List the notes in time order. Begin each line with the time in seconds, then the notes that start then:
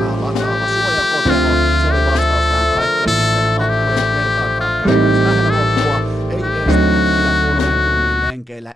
Already playing: A1 F3 G3 A3 C#4 F4 G4 C5
0.35 snare, hi-hat pedal
0.40 G4
0.97 muted upright bass stroke
1.25 D2 D3 F3 C4 E5, brush sweep, snare
1.29 F4
1.92 G4
2.15 A4, snare, hi-hat pedal
2.76 A#4, muted upright bass stroke
3.05 A1 A4, brush sweep
3.59 F#4
3.69 G4
3.96 snare, hi-hat pedal
4.61 F4
4.84 A1 D#3 G3 G4, brush sweep, snare
4.88 C4 D#4 G4
5.50 A4
5.77 snare, hi-hat pedal
6.42 G4
6.66 D2 D3 F#3 C4 D#4, brush sweep, snare
6.71 F#4
7.59 F#4, snare, hi-hat pedal